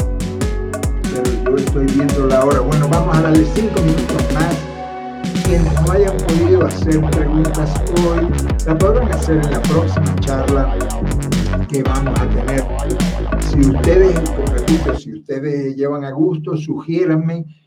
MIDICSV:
0, 0, Header, 1, 11, 480
1, 0, Start_track
1, 0, Key_signature, 3, "minor"
1, 0, Tempo, 419580
1, 471, Time_signature, 4, 2, 24, 8
1, 17158, End_track
2, 0, Start_track
2, 0, Title_t, "Felt piano"
2, 0, Program_c, 0, 0
2, 0, Note_on_c, 0, 71, 93
2, 383, Note_off_c, 0, 71, 0
2, 471, Note_on_c, 0, 68, 85
2, 1103, Note_off_c, 0, 68, 0
2, 1191, Note_on_c, 0, 66, 93
2, 2303, Note_off_c, 0, 66, 0
2, 2391, Note_on_c, 0, 73, 91
2, 2807, Note_off_c, 0, 73, 0
2, 2871, Note_on_c, 0, 71, 86
2, 3334, Note_off_c, 0, 71, 0
2, 3350, Note_on_c, 0, 73, 94
2, 3767, Note_off_c, 0, 73, 0
2, 3830, Note_on_c, 0, 71, 82
2, 4293, Note_off_c, 0, 71, 0
2, 4311, Note_on_c, 0, 73, 90
2, 4727, Note_off_c, 0, 73, 0
2, 4790, Note_on_c, 0, 73, 95
2, 5207, Note_off_c, 0, 73, 0
2, 17158, End_track
3, 0, Start_track
3, 0, Title_t, "Analog synth pad"
3, 0, Program_c, 1, 89
3, 0, Note_on_c, 1, 57, 79
3, 0, Note_on_c, 1, 61, 75
3, 0, Note_on_c, 1, 66, 78
3, 0, Note_on_c, 1, 78, 83
3, 2392, Note_off_c, 1, 57, 0
3, 2394, Note_on_c, 1, 59, 82
3, 2690, Note_on_c, 1, 80, 89
3, 3266, Note_on_c, 1, 73, 68
3, 3431, Note_off_c, 1, 78, 0
3, 3935, Note_off_c, 1, 61, 0
3, 5271, Note_off_c, 1, 66, 0
3, 5272, Note_off_c, 1, 73, 0
3, 5272, Note_off_c, 1, 80, 0
3, 5273, Note_off_c, 1, 59, 0
3, 17158, End_track
4, 0, Start_track
4, 0, Title_t, "Synth stab"
4, 0, Program_c, 2, 62
4, 6232, Note_on_c, 2, 54, 89
4, 6232, Note_on_c, 2, 61, 81
4, 6232, Note_on_c, 2, 66, 94
4, 6342, Note_off_c, 2, 54, 0
4, 6342, Note_off_c, 2, 61, 0
4, 6342, Note_off_c, 2, 66, 0
4, 8152, Note_on_c, 2, 54, 86
4, 8152, Note_on_c, 2, 61, 82
4, 8152, Note_on_c, 2, 66, 94
4, 8262, Note_off_c, 2, 54, 0
4, 8262, Note_off_c, 2, 61, 0
4, 8262, Note_off_c, 2, 66, 0
4, 10072, Note_on_c, 2, 54, 89
4, 10072, Note_on_c, 2, 61, 81
4, 10072, Note_on_c, 2, 66, 96
4, 10182, Note_off_c, 2, 54, 0
4, 10182, Note_off_c, 2, 61, 0
4, 10182, Note_off_c, 2, 66, 0
4, 11992, Note_on_c, 2, 54, 86
4, 11992, Note_on_c, 2, 61, 78
4, 11992, Note_on_c, 2, 66, 95
4, 12102, Note_off_c, 2, 54, 0
4, 12102, Note_off_c, 2, 61, 0
4, 12102, Note_off_c, 2, 66, 0
4, 13560, Note_on_c, 2, 54, 92
4, 13560, Note_on_c, 2, 61, 85
4, 13560, Note_on_c, 2, 66, 100
4, 13655, Note_off_c, 2, 54, 0
4, 13655, Note_off_c, 2, 61, 0
4, 13655, Note_off_c, 2, 66, 0
4, 13670, Note_on_c, 2, 66, 82
4, 13671, Note_on_c, 2, 54, 77
4, 13671, Note_on_c, 2, 61, 73
4, 13781, Note_off_c, 2, 54, 0
4, 13781, Note_off_c, 2, 61, 0
4, 13781, Note_off_c, 2, 66, 0
4, 13911, Note_on_c, 2, 56, 87
4, 13911, Note_on_c, 2, 62, 81
4, 13911, Note_on_c, 2, 68, 96
4, 14021, Note_off_c, 2, 56, 0
4, 14022, Note_off_c, 2, 62, 0
4, 14022, Note_off_c, 2, 68, 0
4, 15831, Note_on_c, 2, 68, 99
4, 15832, Note_on_c, 2, 56, 86
4, 15832, Note_on_c, 2, 62, 80
4, 15942, Note_off_c, 2, 56, 0
4, 15942, Note_off_c, 2, 62, 0
4, 15942, Note_off_c, 2, 68, 0
4, 17158, End_track
5, 0, Start_track
5, 0, Title_t, "Ambient pad"
5, 0, Program_c, 3, 92
5, 0, Note_on_c, 3, 42, 74
5, 0, Note_on_c, 3, 49, 69
5, 0, Note_on_c, 3, 57, 68
5, 0, Note_on_c, 3, 66, 82
5, 2353, Note_off_c, 3, 42, 0
5, 2353, Note_off_c, 3, 57, 0
5, 2392, Note_on_c, 3, 37, 77
5, 2392, Note_on_c, 3, 59, 66
5, 6185, Note_off_c, 3, 49, 0
5, 6185, Note_off_c, 3, 66, 0
5, 6193, Note_off_c, 3, 59, 0
5, 6194, Note_off_c, 3, 37, 0
5, 6231, Note_on_c, 3, 49, 77
5, 6231, Note_on_c, 3, 54, 69
5, 6231, Note_on_c, 3, 57, 86
5, 13866, Note_off_c, 3, 49, 0
5, 13866, Note_off_c, 3, 54, 0
5, 13866, Note_off_c, 3, 57, 0
5, 13912, Note_on_c, 3, 50, 81
5, 13912, Note_on_c, 3, 56, 69
5, 13912, Note_on_c, 3, 59, 83
5, 17158, Note_off_c, 3, 50, 0
5, 17158, Note_off_c, 3, 56, 0
5, 17158, Note_off_c, 3, 59, 0
5, 17158, End_track
6, 0, Start_track
6, 0, Title_t, "Wobble bass"
6, 0, Program_c, 4, 39
6, 6472, Note_on_c, 4, 37, 98
6, 6820, Note_off_c, 4, 37, 0
6, 6840, Note_on_c, 4, 30, 97
6, 7300, Note_off_c, 4, 30, 0
6, 7321, Note_on_c, 4, 42, 98
6, 7540, Note_off_c, 4, 42, 0
6, 8041, Note_on_c, 4, 37, 95
6, 8260, Note_off_c, 4, 37, 0
6, 8281, Note_on_c, 4, 30, 95
6, 8740, Note_off_c, 4, 30, 0
6, 8760, Note_on_c, 4, 30, 98
6, 9220, Note_off_c, 4, 30, 0
6, 9241, Note_on_c, 4, 33, 93
6, 9460, Note_off_c, 4, 33, 0
6, 10312, Note_on_c, 4, 37, 102
6, 10660, Note_off_c, 4, 37, 0
6, 10681, Note_on_c, 4, 30, 102
6, 11141, Note_off_c, 4, 30, 0
6, 11161, Note_on_c, 4, 42, 101
6, 11380, Note_off_c, 4, 42, 0
6, 11881, Note_on_c, 4, 37, 97
6, 12100, Note_off_c, 4, 37, 0
6, 12121, Note_on_c, 4, 30, 97
6, 12580, Note_off_c, 4, 30, 0
6, 13800, Note_on_c, 4, 33, 100
6, 13894, Note_off_c, 4, 33, 0
6, 14151, Note_on_c, 4, 30, 104
6, 14500, Note_off_c, 4, 30, 0
6, 14520, Note_on_c, 4, 32, 93
6, 14980, Note_off_c, 4, 32, 0
6, 15000, Note_on_c, 4, 32, 98
6, 15220, Note_off_c, 4, 32, 0
6, 15721, Note_on_c, 4, 38, 93
6, 15940, Note_off_c, 4, 38, 0
6, 15961, Note_on_c, 4, 32, 101
6, 16420, Note_off_c, 4, 32, 0
6, 16441, Note_on_c, 4, 32, 96
6, 16900, Note_off_c, 4, 32, 0
6, 16920, Note_on_c, 4, 35, 99
6, 17140, Note_off_c, 4, 35, 0
6, 17158, End_track
7, 0, Start_track
7, 0, Title_t, "Wobble bass"
7, 0, Program_c, 5, 39
7, 6232, Note_on_c, 5, 30, 93
7, 6454, Note_off_c, 5, 30, 0
7, 7561, Note_on_c, 5, 42, 97
7, 8020, Note_off_c, 5, 42, 0
7, 9481, Note_on_c, 5, 37, 95
7, 9700, Note_off_c, 5, 37, 0
7, 10072, Note_on_c, 5, 30, 101
7, 10294, Note_off_c, 5, 30, 0
7, 11401, Note_on_c, 5, 42, 98
7, 11860, Note_off_c, 5, 42, 0
7, 12601, Note_on_c, 5, 30, 100
7, 13300, Note_off_c, 5, 30, 0
7, 13912, Note_on_c, 5, 32, 97
7, 14134, Note_off_c, 5, 32, 0
7, 15241, Note_on_c, 5, 32, 97
7, 15700, Note_off_c, 5, 32, 0
7, 17158, End_track
8, 0, Start_track
8, 0, Title_t, "Impact"
8, 0, Program_c, 6, 103
8, 6232, Note_on_c, 6, 60, 81
8, 8152, Note_off_c, 6, 60, 0
8, 17158, End_track
9, 0, Start_track
9, 0, Title_t, "Riser"
9, 0, Program_c, 7, 103
9, 0, Note_on_c, 7, 60, 78
9, 5271, Note_off_c, 7, 60, 0
9, 17158, End_track
10, 0, Start_track
10, 0, Title_t, "Swell"
10, 0, Program_c, 8, 103
10, 5272, Note_on_c, 8, 60, 80
10, 6232, Note_off_c, 8, 60, 0
10, 17158, End_track
11, 0, Start_track
11, 0, Title_t, "Drums"
11, 232, Note_on_c, 9, 38, 56
11, 232, Note_on_c, 9, 42, 52
11, 346, Note_off_c, 9, 38, 0
11, 346, Note_off_c, 9, 42, 0
11, 472, Note_on_c, 9, 36, 95
11, 472, Note_on_c, 9, 38, 57
11, 472, Note_on_c, 9, 42, 77
11, 586, Note_off_c, 9, 36, 0
11, 587, Note_off_c, 9, 38, 0
11, 587, Note_off_c, 9, 42, 0
11, 841, Note_on_c, 9, 42, 54
11, 841, Note_on_c, 9, 77, 57
11, 952, Note_off_c, 9, 42, 0
11, 952, Note_on_c, 9, 36, 97
11, 952, Note_on_c, 9, 42, 83
11, 955, Note_off_c, 9, 77, 0
11, 1066, Note_off_c, 9, 36, 0
11, 1067, Note_off_c, 9, 42, 0
11, 1192, Note_on_c, 9, 38, 67
11, 1192, Note_on_c, 9, 42, 56
11, 1306, Note_off_c, 9, 38, 0
11, 1306, Note_off_c, 9, 42, 0
11, 1322, Note_on_c, 9, 42, 52
11, 1432, Note_off_c, 9, 42, 0
11, 1432, Note_on_c, 9, 36, 94
11, 1432, Note_on_c, 9, 38, 66
11, 1432, Note_on_c, 9, 42, 82
11, 1546, Note_off_c, 9, 36, 0
11, 1547, Note_off_c, 9, 38, 0
11, 1547, Note_off_c, 9, 42, 0
11, 1672, Note_on_c, 9, 77, 73
11, 1786, Note_off_c, 9, 77, 0
11, 1801, Note_on_c, 9, 38, 58
11, 1912, Note_on_c, 9, 36, 98
11, 1912, Note_on_c, 9, 42, 81
11, 1916, Note_off_c, 9, 38, 0
11, 2026, Note_off_c, 9, 36, 0
11, 2027, Note_off_c, 9, 42, 0
11, 2153, Note_on_c, 9, 38, 69
11, 2153, Note_on_c, 9, 42, 50
11, 2267, Note_off_c, 9, 38, 0
11, 2267, Note_off_c, 9, 42, 0
11, 2282, Note_on_c, 9, 77, 56
11, 2392, Note_on_c, 9, 36, 97
11, 2393, Note_on_c, 9, 38, 74
11, 2393, Note_on_c, 9, 42, 83
11, 2396, Note_off_c, 9, 77, 0
11, 2506, Note_off_c, 9, 36, 0
11, 2507, Note_off_c, 9, 38, 0
11, 2507, Note_off_c, 9, 42, 0
11, 2632, Note_on_c, 9, 38, 74
11, 2747, Note_off_c, 9, 38, 0
11, 2761, Note_on_c, 9, 42, 52
11, 2761, Note_on_c, 9, 77, 59
11, 2872, Note_off_c, 9, 42, 0
11, 2872, Note_on_c, 9, 36, 101
11, 2872, Note_on_c, 9, 38, 79
11, 2872, Note_on_c, 9, 42, 78
11, 2876, Note_off_c, 9, 77, 0
11, 2986, Note_off_c, 9, 36, 0
11, 2986, Note_off_c, 9, 38, 0
11, 2986, Note_off_c, 9, 42, 0
11, 3112, Note_on_c, 9, 38, 84
11, 3112, Note_on_c, 9, 42, 54
11, 3227, Note_off_c, 9, 38, 0
11, 3227, Note_off_c, 9, 42, 0
11, 3241, Note_on_c, 9, 42, 53
11, 3352, Note_off_c, 9, 42, 0
11, 3352, Note_on_c, 9, 36, 96
11, 3352, Note_on_c, 9, 38, 80
11, 3352, Note_on_c, 9, 42, 83
11, 3466, Note_off_c, 9, 36, 0
11, 3466, Note_off_c, 9, 38, 0
11, 3466, Note_off_c, 9, 42, 0
11, 3592, Note_on_c, 9, 38, 85
11, 3706, Note_off_c, 9, 38, 0
11, 3721, Note_on_c, 9, 77, 77
11, 3832, Note_on_c, 9, 36, 102
11, 3832, Note_on_c, 9, 38, 88
11, 3832, Note_on_c, 9, 42, 84
11, 3835, Note_off_c, 9, 77, 0
11, 3946, Note_off_c, 9, 36, 0
11, 3946, Note_off_c, 9, 38, 0
11, 3946, Note_off_c, 9, 42, 0
11, 4072, Note_on_c, 9, 38, 90
11, 4072, Note_on_c, 9, 42, 50
11, 4186, Note_off_c, 9, 38, 0
11, 4186, Note_off_c, 9, 42, 0
11, 4312, Note_on_c, 9, 36, 102
11, 4312, Note_on_c, 9, 38, 90
11, 4312, Note_on_c, 9, 42, 77
11, 4426, Note_off_c, 9, 36, 0
11, 4426, Note_off_c, 9, 38, 0
11, 4426, Note_off_c, 9, 42, 0
11, 4440, Note_on_c, 9, 38, 81
11, 4551, Note_off_c, 9, 38, 0
11, 4551, Note_on_c, 9, 38, 93
11, 4666, Note_off_c, 9, 38, 0
11, 4681, Note_on_c, 9, 38, 79
11, 4681, Note_on_c, 9, 42, 51
11, 4681, Note_on_c, 9, 77, 60
11, 4792, Note_off_c, 9, 38, 0
11, 4792, Note_off_c, 9, 42, 0
11, 4792, Note_on_c, 9, 36, 102
11, 4792, Note_on_c, 9, 38, 99
11, 4792, Note_on_c, 9, 42, 79
11, 4795, Note_off_c, 9, 77, 0
11, 4906, Note_off_c, 9, 36, 0
11, 4906, Note_off_c, 9, 38, 0
11, 4906, Note_off_c, 9, 42, 0
11, 4921, Note_on_c, 9, 38, 85
11, 5032, Note_off_c, 9, 38, 0
11, 5032, Note_on_c, 9, 38, 101
11, 5032, Note_on_c, 9, 42, 55
11, 5146, Note_off_c, 9, 38, 0
11, 5146, Note_off_c, 9, 42, 0
11, 5161, Note_on_c, 9, 38, 86
11, 5161, Note_on_c, 9, 42, 52
11, 5275, Note_off_c, 9, 38, 0
11, 5275, Note_off_c, 9, 42, 0
11, 5992, Note_on_c, 9, 38, 59
11, 6107, Note_off_c, 9, 38, 0
11, 6121, Note_on_c, 9, 38, 79
11, 6232, Note_on_c, 9, 36, 124
11, 6232, Note_on_c, 9, 42, 82
11, 6232, Note_on_c, 9, 49, 104
11, 6235, Note_off_c, 9, 38, 0
11, 6346, Note_off_c, 9, 36, 0
11, 6346, Note_off_c, 9, 42, 0
11, 6346, Note_off_c, 9, 49, 0
11, 6601, Note_on_c, 9, 42, 56
11, 6601, Note_on_c, 9, 77, 61
11, 6712, Note_off_c, 9, 42, 0
11, 6712, Note_on_c, 9, 42, 87
11, 6716, Note_off_c, 9, 77, 0
11, 6827, Note_off_c, 9, 42, 0
11, 6952, Note_on_c, 9, 42, 58
11, 7067, Note_off_c, 9, 42, 0
11, 7081, Note_on_c, 9, 42, 57
11, 7192, Note_off_c, 9, 42, 0
11, 7192, Note_on_c, 9, 38, 124
11, 7192, Note_on_c, 9, 42, 83
11, 7307, Note_off_c, 9, 38, 0
11, 7307, Note_off_c, 9, 42, 0
11, 7562, Note_on_c, 9, 77, 82
11, 7672, Note_on_c, 9, 42, 83
11, 7676, Note_off_c, 9, 77, 0
11, 7787, Note_off_c, 9, 42, 0
11, 7801, Note_on_c, 9, 36, 62
11, 7912, Note_on_c, 9, 46, 96
11, 7915, Note_off_c, 9, 36, 0
11, 8027, Note_off_c, 9, 46, 0
11, 8152, Note_on_c, 9, 36, 126
11, 8152, Note_on_c, 9, 42, 84
11, 8266, Note_off_c, 9, 36, 0
11, 8267, Note_off_c, 9, 42, 0
11, 8521, Note_on_c, 9, 42, 58
11, 8521, Note_on_c, 9, 77, 59
11, 8632, Note_off_c, 9, 42, 0
11, 8632, Note_on_c, 9, 42, 86
11, 8635, Note_off_c, 9, 77, 0
11, 8746, Note_off_c, 9, 42, 0
11, 8872, Note_on_c, 9, 36, 64
11, 8872, Note_on_c, 9, 42, 55
11, 8986, Note_off_c, 9, 36, 0
11, 8986, Note_off_c, 9, 42, 0
11, 9000, Note_on_c, 9, 42, 55
11, 9112, Note_off_c, 9, 42, 0
11, 9112, Note_on_c, 9, 38, 120
11, 9112, Note_on_c, 9, 42, 84
11, 9226, Note_off_c, 9, 38, 0
11, 9226, Note_off_c, 9, 42, 0
11, 9352, Note_on_c, 9, 77, 78
11, 9466, Note_off_c, 9, 77, 0
11, 9591, Note_on_c, 9, 42, 86
11, 9706, Note_off_c, 9, 42, 0
11, 9721, Note_on_c, 9, 36, 108
11, 9832, Note_on_c, 9, 46, 91
11, 9835, Note_off_c, 9, 36, 0
11, 9946, Note_off_c, 9, 46, 0
11, 9961, Note_on_c, 9, 77, 62
11, 10072, Note_on_c, 9, 36, 123
11, 10072, Note_on_c, 9, 42, 81
11, 10075, Note_off_c, 9, 77, 0
11, 10186, Note_off_c, 9, 36, 0
11, 10186, Note_off_c, 9, 42, 0
11, 10442, Note_on_c, 9, 42, 54
11, 10442, Note_on_c, 9, 77, 59
11, 10552, Note_off_c, 9, 42, 0
11, 10552, Note_on_c, 9, 42, 81
11, 10556, Note_off_c, 9, 77, 0
11, 10667, Note_off_c, 9, 42, 0
11, 10792, Note_on_c, 9, 42, 55
11, 10907, Note_off_c, 9, 42, 0
11, 10921, Note_on_c, 9, 42, 54
11, 11032, Note_off_c, 9, 42, 0
11, 11032, Note_on_c, 9, 38, 127
11, 11032, Note_on_c, 9, 42, 84
11, 11147, Note_off_c, 9, 38, 0
11, 11147, Note_off_c, 9, 42, 0
11, 11401, Note_on_c, 9, 77, 77
11, 11512, Note_on_c, 9, 42, 81
11, 11515, Note_off_c, 9, 77, 0
11, 11626, Note_off_c, 9, 42, 0
11, 11641, Note_on_c, 9, 36, 66
11, 11752, Note_on_c, 9, 46, 84
11, 11756, Note_off_c, 9, 36, 0
11, 11866, Note_off_c, 9, 46, 0
11, 11992, Note_on_c, 9, 36, 127
11, 11992, Note_on_c, 9, 42, 78
11, 12106, Note_off_c, 9, 36, 0
11, 12107, Note_off_c, 9, 42, 0
11, 12361, Note_on_c, 9, 42, 52
11, 12361, Note_on_c, 9, 77, 60
11, 12473, Note_off_c, 9, 42, 0
11, 12473, Note_on_c, 9, 42, 81
11, 12476, Note_off_c, 9, 77, 0
11, 12587, Note_off_c, 9, 42, 0
11, 12712, Note_on_c, 9, 36, 67
11, 12713, Note_on_c, 9, 42, 56
11, 12826, Note_off_c, 9, 36, 0
11, 12827, Note_off_c, 9, 42, 0
11, 12842, Note_on_c, 9, 42, 54
11, 12952, Note_off_c, 9, 42, 0
11, 12952, Note_on_c, 9, 38, 127
11, 12952, Note_on_c, 9, 42, 79
11, 13067, Note_off_c, 9, 38, 0
11, 13067, Note_off_c, 9, 42, 0
11, 13192, Note_on_c, 9, 77, 75
11, 13307, Note_off_c, 9, 77, 0
11, 13432, Note_on_c, 9, 42, 83
11, 13547, Note_off_c, 9, 42, 0
11, 13561, Note_on_c, 9, 36, 108
11, 13672, Note_on_c, 9, 46, 91
11, 13675, Note_off_c, 9, 36, 0
11, 13786, Note_off_c, 9, 46, 0
11, 13801, Note_on_c, 9, 77, 64
11, 13912, Note_on_c, 9, 36, 127
11, 13912, Note_on_c, 9, 42, 81
11, 13915, Note_off_c, 9, 77, 0
11, 14026, Note_off_c, 9, 36, 0
11, 14026, Note_off_c, 9, 42, 0
11, 14280, Note_on_c, 9, 42, 49
11, 14280, Note_on_c, 9, 77, 64
11, 14391, Note_off_c, 9, 42, 0
11, 14391, Note_on_c, 9, 42, 77
11, 14395, Note_off_c, 9, 77, 0
11, 14505, Note_off_c, 9, 42, 0
11, 14632, Note_on_c, 9, 42, 53
11, 14746, Note_off_c, 9, 42, 0
11, 14760, Note_on_c, 9, 42, 52
11, 14871, Note_off_c, 9, 42, 0
11, 14871, Note_on_c, 9, 38, 122
11, 14871, Note_on_c, 9, 42, 76
11, 14986, Note_off_c, 9, 38, 0
11, 14986, Note_off_c, 9, 42, 0
11, 15240, Note_on_c, 9, 77, 78
11, 15352, Note_on_c, 9, 42, 76
11, 15355, Note_off_c, 9, 77, 0
11, 15466, Note_off_c, 9, 42, 0
11, 15481, Note_on_c, 9, 36, 62
11, 15591, Note_on_c, 9, 46, 88
11, 15595, Note_off_c, 9, 36, 0
11, 15706, Note_off_c, 9, 46, 0
11, 15831, Note_on_c, 9, 42, 78
11, 15832, Note_on_c, 9, 36, 121
11, 15946, Note_off_c, 9, 36, 0
11, 15946, Note_off_c, 9, 42, 0
11, 16201, Note_on_c, 9, 42, 49
11, 16201, Note_on_c, 9, 77, 67
11, 16312, Note_off_c, 9, 42, 0
11, 16312, Note_on_c, 9, 42, 76
11, 16315, Note_off_c, 9, 77, 0
11, 16426, Note_off_c, 9, 42, 0
11, 16551, Note_on_c, 9, 42, 54
11, 16552, Note_on_c, 9, 36, 62
11, 16666, Note_off_c, 9, 36, 0
11, 16666, Note_off_c, 9, 42, 0
11, 16681, Note_on_c, 9, 42, 51
11, 16791, Note_off_c, 9, 42, 0
11, 16791, Note_on_c, 9, 38, 123
11, 16791, Note_on_c, 9, 42, 77
11, 16906, Note_off_c, 9, 38, 0
11, 16906, Note_off_c, 9, 42, 0
11, 17031, Note_on_c, 9, 77, 79
11, 17146, Note_off_c, 9, 77, 0
11, 17158, End_track
0, 0, End_of_file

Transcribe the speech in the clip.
Pero yo estoy viendo la hora. Bueno, vamos a darle cinco minutos más. Quienes no hayan podido hacer preguntas hoy, la podrán hacer en la próxima charla que vamos a tener. Si ustedes, repito, si ustedes llevan a gusto, sugiéranme,